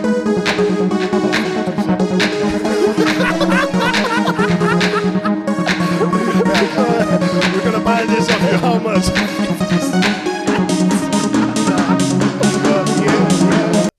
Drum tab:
HH |----------------|----------------|----------------|----------------|
CP |----x----x--x---|----x-------x---|----x----x--x---|----x-------x---|
SD |----------------|----------------|----------------|----------------|

HH |----------------|----------------|x-oxx-oxx-oxx-ox|x-oxx-oxx-oxx-ox|
CP |----x----x--x---|----x----x--x---|----------------|----------------|
SD |----------------|----------------|o---o---o---o---|o---o---o---o---|